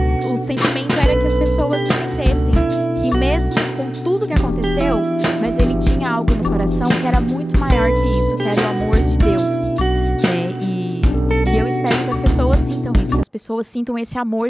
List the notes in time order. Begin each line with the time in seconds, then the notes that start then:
Already playing: C#2 B2 B3 C#4 D4 F#4 A4 B4
0.21 maracas
0.62 snare, high woodblock, maracas
0.89 snare
1.01 B1 B2 B3 C#4, kick, closed hi-hat, maracas
1.05 D4 A4 B4
1.29 closed hi-hat
1.45 closed hi-hat, maracas
1.70 G4, closed hi-hat
1.85 closed hi-hat, maracas
1.89 F#4, snare
2.10 C#2, closed hi-hat
2.25 C#2 B2 B3 C#4, kick, closed hi-hat, maracas
2.30 D4 A4
2.52 kick, closed hi-hat
2.56 E4
2.70 closed hi-hat, maracas
2.95 B1, closed hi-hat
3.09 B1, closed hi-hat, high woodblock, maracas
3.14 F#4
3.37 closed hi-hat
3.51 closed hi-hat, maracas
3.57 snare
3.77 closed hi-hat
3.93 closed hi-hat, maracas
4.21 closed hi-hat
4.33 E1 E3 B3 D4, kick, closed hi-hat
4.37 F#4 G4, maracas
4.62 G4, closed hi-hat
4.79 E4, closed hi-hat, maracas
5.03 closed hi-hat
5.19 closed hi-hat, maracas
5.24 snare
5.44 G1, closed hi-hat
5.59 G1 E3 B3 D4, kick, closed hi-hat, maracas
5.64 F#4 G4
5.86 kick, closed hi-hat
6.03 closed hi-hat, maracas
6.28 F#1, kick, closed hi-hat
6.41 E3 B3 D4, closed hi-hat, high woodblock, maracas
6.45 F#1 F#4 G4
6.70 closed hi-hat
6.85 closed hi-hat, maracas
6.90 snare
7.11 kick, closed hi-hat
7.27 closed hi-hat, maracas
7.54 kick, closed hi-hat
7.67 B1 B2 B3 C#4, kick, closed hi-hat, maracas
7.72 D4 A4 B4
7.96 closed hi-hat
8.12 closed hi-hat, maracas
8.37 G4, closed hi-hat
8.52 closed hi-hat, maracas
8.57 F#4, snare
8.77 C#2, closed hi-hat
8.92 C#2 B2 B3 C#4, kick, closed hi-hat, maracas
8.97 D4 F#4
9.19 E4, kick, closed hi-hat
9.37 closed hi-hat, maracas
9.62 B1, closed hi-hat
9.76 B1, closed hi-hat, high woodblock, maracas
9.81 F#4
10.04 closed hi-hat
10.18 closed hi-hat, maracas
10.24 snare
10.44 closed hi-hat
10.61 closed hi-hat, maracas
10.88 closed hi-hat
11.02 B1 B2 B3 C#4, kick, closed hi-hat, maracas
11.06 D4 G4
11.14 A4
11.29 A4, closed hi-hat
11.45 F#4, closed hi-hat, maracas
11.70 closed hi-hat
11.85 closed hi-hat, maracas
11.91 snare
12.10 C#2, closed hi-hat, high woodblock
12.25 C#2 B2 B3 C#4, kick, closed hi-hat, maracas
12.30 D4 E4
12.52 kick, closed hi-hat
12.70 closed hi-hat, maracas
12.95 B1, kick, closed hi-hat
13.09 B1 B2 B3 C#4, closed hi-hat, high woodblock, maracas
13.13 D4 F#4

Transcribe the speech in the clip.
o sentimento era que as pessoas entendessem que mesmo com tudo que aconteceu, mas ele tinha algo no coração que era muito maior que isso, que era o amor de Deus, né? E, e eu espero que as pessoas sintam isso, que as pessoas sintam esse amor